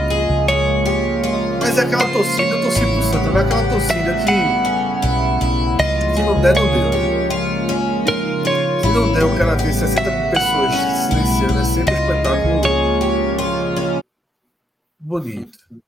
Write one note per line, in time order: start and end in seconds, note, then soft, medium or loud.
0.00 0.26 C#2 loud
0.00 14.02 C#3 medium
0.00 2.73 F3 medium
0.00 2.73 G#3 medium
0.00 2.73 A#3 medium
0.00 2.73 F4 medium
0.00 0.48 D#5 loud
0.10 0.47 G#4 medium
0.29 2.72 C#2 loud
0.48 0.85 G#4 medium
0.48 1.96 C#5 loud
0.86 1.23 G4 medium
1.24 1.61 F4 medium
1.33 3.09 D#5 soft
1.61 1.99 C#4 medium
2.00 2.36 F4 medium
2.00 2.39 C5 loud
2.37 2.75 F4 medium
2.37 3.90 C#5 loud
2.75 3.30 A1 loud
2.75 5.76 G3 medium
2.75 5.76 A3 medium
2.75 5.76 B3 medium
2.75 3.12 E4 medium
2.75 5.76 F#5 medium
3.12 3.50 G4 medium
3.33 5.00 A1 loud
3.51 3.88 G4 medium
3.89 4.26 F#4 medium
3.89 4.28 E5 loud
4.27 4.65 E4 medium
4.27 5.79 F#5 loud
4.65 5.03 C#4 medium
5.02 5.39 B1 medium
5.02 5.40 E4 medium
5.41 5.77 B1 medium
5.41 5.79 E4 medium
5.79 6.33 C#2 loud
5.79 8.80 F3 medium
5.79 8.80 G#3 medium
5.79 8.80 A#3 medium
5.79 6.16 F4 medium
5.79 8.80 F4 medium
5.79 6.58 D#5 loud
6.15 6.54 G#4 medium
6.15 8.43 C#5 medium
6.36 8.79 C#2 loud
6.55 6.92 G#4 medium
6.55 8.04 C#5 loud
6.84 9.11 A#4 medium
6.92 7.30 G4 medium
7.30 7.69 F4 medium
7.69 8.07 C#4 medium
8.05 9.17 D#4 medium
8.05 8.44 F4 medium
8.05 8.46 A#4 loud
8.45 8.83 F4 medium
8.45 10.02 C#5 medium
8.83 9.37 A1 loud
8.83 11.84 G3 medium
8.83 11.84 A3 medium
8.83 11.84 B3 medium
8.83 9.20 E4 medium
8.83 11.84 F#5 medium
9.20 9.58 G4 medium
9.40 11.07 A1 medium
9.59 9.96 G4 medium
9.96 10.34 F#4 medium
9.96 10.36 E5 loud
10.35 10.73 E4 medium
10.35 11.88 F#5 loud
10.72 11.11 C#4 medium
11.11 11.47 B1 medium
11.11 11.48 E4 medium
11.49 11.85 B1 medium
11.49 11.86 E4 medium
11.86 12.41 C#2 loud
11.86 14.02 F3 medium
11.86 14.02 G#3 medium
11.86 14.02 A#3 medium
11.86 14.02 F4 medium
11.86 12.24 F4 medium
11.86 12.65 D#5 loud
12.24 12.62 G#4 medium
12.33 14.02 C#4 medium
12.44 14.02 C#2 medium
12.63 13.01 G#4 medium
12.63 14.02 C#5 medium
13.01 13.38 G4 medium
13.39 13.77 F4 medium
13.76 14.02 C#4 medium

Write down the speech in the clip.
Mas é aquela torcida, eu torci pro Santa, mas é aquela torcida que se não der, não deu, né? Se não der, o cara ver 60 mil pessoas silenciando, é sempre um espetáculo bonito.